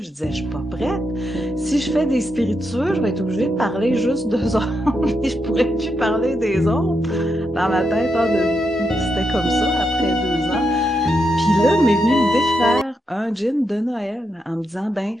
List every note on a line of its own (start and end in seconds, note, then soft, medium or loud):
0.23 0.77 B1 soft
0.80 1.30 F#3 soft
0.80 1.30 D#4 soft
0.80 1.30 B4 soft
1.35 1.83 F#3 soft
1.35 1.83 D#4 soft
1.35 1.83 B4 soft
1.86 2.34 F#3 soft
1.86 2.34 D#4 soft
1.86 2.35 B4 soft
2.38 2.88 F#2 soft
2.89 3.37 F#3 soft
2.89 3.37 D#4 soft
2.89 3.37 B4 soft
3.41 3.87 F#3 soft
3.41 3.87 D#4 soft
3.41 3.87 B4 soft
3.90 4.38 F#3 soft
3.90 4.38 D#4 soft
3.90 4.38 B4 soft
4.42 4.92 B1 soft
4.94 5.42 G#3 soft
4.94 5.42 E4 soft
4.94 5.43 B4 soft
5.46 5.95 G#3 soft
5.46 5.96 E4 soft
5.46 5.95 B4 soft
5.99 6.50 G#3 soft
5.99 6.50 E4 soft
5.99 6.50 B4 soft
6.54 7.08 E2 soft
7.10 7.63 G#3 soft
7.10 7.63 E4 soft
7.10 7.63 B4 soft
7.66 8.25 G#3 soft
7.66 8.25 E4 soft
7.66 8.25 B4 soft
7.66 8.91 E5 soft
8.28 8.86 G#3 soft
8.28 8.86 E4 soft
8.28 8.86 B4 soft
8.90 9.44 B1 soft
8.90 10.55 F#5 soft
9.45 9.96 B3 soft
9.45 9.96 D#4 soft
9.45 9.96 B4 soft
9.99 10.49 B3 soft
9.99 10.50 D#4 soft
9.99 10.49 B4 soft
10.52 11.02 B3 soft
10.52 11.02 D#4 soft
10.52 11.02 B4 soft
10.52 11.09 G#5 soft
11.05 11.57 E2 soft
11.05 12.10 A#5 soft
11.58 12.06 G#3 soft
11.58 12.06 E4 soft
11.58 12.06 D#5 soft
12.10 12.57 G#3 soft
12.10 12.57 E4 soft
12.10 12.57 D#5 soft
12.10 12.79 B5 soft
12.61 12.81 G#3 soft
12.61 12.81 E4 soft
12.61 12.81 D#5 soft
12.78 12.81 C#6 soft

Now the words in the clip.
Je disais, je suis pas prête. Si je fais des spiritueux, je vais être obligée de parler juste d'eux autres et je pourrais plus parler des autres. Dans ma tête, hein, c'était comme ça après deux ans. Puis là, m'est venue l'idée de faire un gin de Noël en me disant, ben,